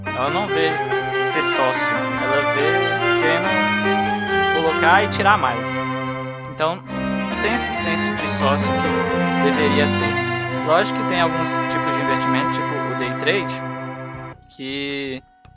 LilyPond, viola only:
\new Staff \with { instrumentName = "Viola" } { \time 4/4 \key g \phrygian \tempo 4 = 137 ees'8 f'8 g'8 aes'8 g'8 g'8 f'8 ees'8 | d'8 c'8 d'4 g'4 f'8 d'8 | ees'4 g'8 aes'8 g'4 f'8 d'8 | c'2.~ c'8 r8 |
c'4 bes4 aes2 | c'4 c'4 b8 b8 d'8 r8 | e'1~ | e'1 | }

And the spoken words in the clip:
Ela não vê ser sócio, ela vê querendo colocar e tirar mais. Então não tem esse senso de sócio que deveria ter. Lógico que tem alguns tipos de investimento, tipo o day trade, que